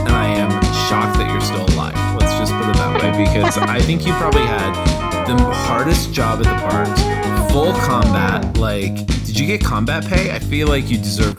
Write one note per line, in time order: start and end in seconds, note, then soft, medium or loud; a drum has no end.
0.00 0.10 D#4 medium
0.09 0.29 G#1 loud
0.09 0.30 F#4 medium
0.09 0.24 F#4 loud
0.09 0.30 B4 medium
0.09 0.31 D#5 medium
0.09 kick loud
0.09 closed hi-hat medium
0.22 0.51 D#4 medium
0.22 closed hi-hat soft
0.35 0.56 G#2 loud
0.35 0.50 F#4 medium
0.35 0.49 B4 medium
0.35 0.48 D#5 medium
0.35 closed hi-hat medium
0.49 1.82 F#4 loud
0.49 0.60 F#4 soft
0.49 0.61 B4 medium
0.49 0.61 D#5 medium
0.49 closed hi-hat medium
0.61 0.82 G#1 loud
0.61 muted clean electric guitar stroke soft
0.61 kick medium
0.61 snare loud
0.75 0.87 F#4 medium
0.75 0.87 B4 medium
0.75 0.88 D#5 medium
0.87 1.09 G#2 medium
0.87 1.05 F#4 medium
0.87 1.02 B4 medium
0.87 1.00 D#5 medium
0.87 closed hi-hat medium
1.01 muted clean electric guitar stroke soft
1.01 closed hi-hat soft
1.14 1.43 G#1 loud
1.14 muted clean electric guitar stroke soft
1.14 kick loud
1.14 closed hi-hat medium
1.28 1.39 F#4 medium
1.28 1.40 B4 medium
1.28 1.41 D#5 medium
1.28 closed hi-hat soft
1.40 1.61 G#2 medium
1.40 1.62 F#4 medium
1.40 1.55 B4 medium
1.40 1.54 D#5 medium
1.40 closed hi-hat medium
1.55 muted clean electric guitar stroke soft
1.55 closed hi-hat medium
1.68 1.88 D#2 medium
1.68 kick loud
1.68 snare loud
1.82 muted clean electric guitar stroke medium
1.82 closed hi-hat soft
1.94 2.14 G1 loud
1.94 2.15 F#4 medium
1.94 2.09 B4 medium
1.94 2.08 D#5 medium
1.94 snare soft
1.94 open hi-hat medium
2.08 muted clean electric guitar stroke medium
2.08 closed hi-hat soft
2.20 2.50 G#1 loud
2.20 2.50 D#4 loud
2.20 2.42 F#4 medium
2.20 2.42 B4 medium
2.20 2.43 D#5 loud
2.20 kick loud
2.20 closed hi-hat medium
2.35 closed hi-hat soft
2.47 2.76 G#2 medium
2.47 2.63 F#4 medium
2.47 2.75 F#4 loud
2.47 2.62 B4 medium
2.47 2.61 D#5 medium
2.47 closed hi-hat medium
2.62 2.72 F#4 medium
2.62 2.74 B4 medium
2.62 2.74 D#5 medium
2.62 closed hi-hat medium
2.73 2.94 G#1 medium
2.73 2.99 B3 medium
2.73 muted clean electric guitar stroke soft
2.73 kick loud
2.73 snare loud
2.89 2.99 F#4 medium
2.89 3.00 B4 medium
2.89 3.01 D#5 medium
3.00 3.21 G#2 loud
3.00 3.17 F#4 medium
3.00 3.14 B4 medium
3.00 3.13 D#5 medium
3.00 closed hi-hat medium
3.04 3.51 D#4 loud
3.13 muted clean electric guitar stroke soft
3.13 closed hi-hat soft
3.26 3.46 G#1 loud
3.26 muted clean electric guitar stroke soft
3.26 kick loud
3.26 closed hi-hat medium
3.40 3.52 F#4 medium
3.40 3.53 B4 medium
3.40 3.54 D#5 medium
3.40 closed hi-hat soft
3.51 3.74 G#2 medium
3.51 3.74 F#4 medium
3.51 3.68 B4 medium
3.51 3.67 D#5 medium
3.51 closed hi-hat medium
3.67 muted clean electric guitar stroke medium
3.67 closed hi-hat medium
3.80 4.10 D#2 medium
3.80 kick loud
3.80 snare loud
3.94 muted clean electric guitar stroke soft
4.05 4.27 E1 loud
4.05 4.26 F#4 medium
4.05 4.20 F#4 medium
4.05 4.19 B4 medium
4.05 4.19 D#5 medium
4.05 open hi-hat medium
4.20 4.33 G#4 medium
4.20 muted clean electric guitar stroke soft
4.20 closed hi-hat soft
4.32 4.52 F1 loud
4.32 4.53 F4 medium
4.32 4.54 A4 medium
4.32 4.49 A4 loud
4.32 4.54 D#5 medium
4.32 kick loud
4.32 closed hi-hat medium
4.48 4.63 G#4 loud
4.58 4.87 F2 medium
4.58 4.73 F4 medium
4.58 4.74 F4 medium
4.58 4.73 A4 medium
4.58 4.72 D#5 medium
4.58 closed hi-hat medium
4.73 4.86 D#4 medium
4.73 4.84 F4 medium
4.73 4.85 A4 medium
4.73 4.85 D#5 medium
4.73 closed hi-hat medium
4.85 5.05 F1 medium
4.85 5.00 D#4 medium
4.85 muted clean electric guitar stroke soft
4.85 kick loud
4.85 snare loud
5.00 5.10 F4 medium
5.00 5.15 F4 medium
5.00 5.11 A4 medium
5.00 5.12 D#5 medium
5.11 5.40 F2 medium
5.11 5.29 D#4 loud
5.11 5.28 F4 medium
5.11 5.25 A4 medium
5.11 5.24 D#5 medium
5.11 closed hi-hat medium
5.25 5.55 B3 medium
5.25 muted clean electric guitar stroke soft
5.25 closed hi-hat soft
5.37 5.67 F1 loud
5.37 muted clean electric guitar stroke soft
5.37 kick loud
5.37 closed hi-hat medium
5.51 6.06 C#4 medium
5.51 5.62 F4 medium
5.51 5.63 A4 medium
5.51 5.63 D#5 medium
5.63 5.85 F2 medium
5.63 5.85 F4 medium
5.63 5.78 A4 medium
5.63 5.76 D#5 loud
5.63 closed hi-hat medium
5.78 muted clean electric guitar stroke medium
5.78 closed hi-hat medium
5.91 6.11 A1 medium
5.91 kick loud
5.91 snare loud
6.04 muted clean electric guitar stroke soft
6.04 closed hi-hat soft
6.17 6.57 G#1 medium
6.17 6.38 B3 medium
6.17 6.32 F#4 medium
6.17 6.31 A#4 medium
6.17 snare soft
6.17 open hi-hat medium
6.32 muted clean electric guitar stroke soft
6.32 closed hi-hat soft
6.43 6.65 B3 loud
6.43 6.66 F#4 loud
6.43 6.58 F#4 loud
6.43 6.66 A#4 loud
6.43 kick loud
6.43 closed hi-hat medium
6.58 6.75 D#4 loud
6.58 closed hi-hat soft
6.69 6.91 G#2 loud
6.69 6.84 B3 medium
6.69 6.83 F#4 medium
6.69 6.82 A#4 medium
6.69 closed hi-hat medium
6.74 6.89 G#4 loud
6.83 6.94 B3 soft
6.83 6.94 F#4 medium
6.83 6.95 A#4 medium
6.83 closed hi-hat medium
6.87 7.03 F#4 medium
6.95 7.17 G#1 loud
6.95 muted clean electric guitar stroke soft
6.95 kick loud
6.95 snare loud
7.01 7.13 G#4 loud
7.09 7.20 B3 medium
7.09 7.21 F#4 medium
7.09 7.22 A#4 medium
7.09 closed hi-hat soft
7.16 7.29 G#4 medium
7.21 7.43 G#2 medium
7.21 7.39 B3 medium
7.21 7.36 F#4 medium
7.21 7.35 A#4 medium
7.21 closed hi-hat medium
7.27 7.43 F#4 medium
7.36 muted clean electric guitar stroke soft
7.36 kick medium
7.36 closed hi-hat soft
7.41 7.51 D#4 medium
7.48 7.60 G#1 loud
7.48 muted clean electric guitar stroke soft
7.48 kick loud
7.48 closed hi-hat medium
7.54 7.65 C#4 medium
7.63 7.73 G#2 loud
7.63 7.74 B3 medium
7.63 7.75 F#4 medium
7.63 7.76 A#4 medium
7.63 closed hi-hat soft
7.68 7.97 B3 medium
7.75 7.86 G#1 medium
7.75 7.97 B3 medium
7.75 7.90 F#4 medium
7.75 7.89 A#4 medium
7.75 closed hi-hat medium
7.90 7.99 G#2 medium
7.90 muted clean electric guitar stroke soft
7.90 closed hi-hat medium
7.96 8.09 D#4 medium
8.02 8.31 F#2 medium
8.02 muted clean electric guitar stroke soft
8.02 kick loud
8.02 snare medium
8.07 8.19 C#4 loud
8.15 8.28 B3 medium
8.15 8.28 F#4 medium
8.15 8.29 A#4 medium
8.15 high tom medium
8.20 8.43 B3 medium
8.29 8.49 G1 loud
8.29 muted clean electric guitar stroke soft
8.29 mid tom medium
8.42 muted clean electric guitar stroke soft
8.42 floor tom medium
8.55 8.75 G#1 medium
8.55 kick loud
8.55 closed hi-hat medium
8.69 closed hi-hat soft
8.81 9.02 G#2 medium
8.81 closed hi-hat medium
8.97 closed hi-hat soft
9.08 9.28 G#1 medium
9.08 kick medium
9.08 snare medium
9.34 9.55 G#2 medium
9.34 closed hi-hat medium
9.48 closed hi-hat soft
9.61 9.90 G#1 loud
9.61 kick loud
9.61 closed hi-hat medium
9.75 closed hi-hat soft
9.87 10.08 G#2 medium
9.87 closed hi-hat medium
10.02 closed hi-hat medium
10.14 10.34 D#2 medium
10.14 kick medium
10.14 snare loud
10.41 10.61 G1 medium
10.41 closed hi-hat medium
10.54 closed hi-hat soft
10.67 10.95 G#1 loud
10.67 kick loud
10.67 closed hi-hat medium
10.81 closed hi-hat soft
10.93 11.21 G#2 medium
10.93 closed hi-hat medium
11.09 closed hi-hat soft
11.20 11.32 G#1 medium
11.20 kick medium
11.20 snare medium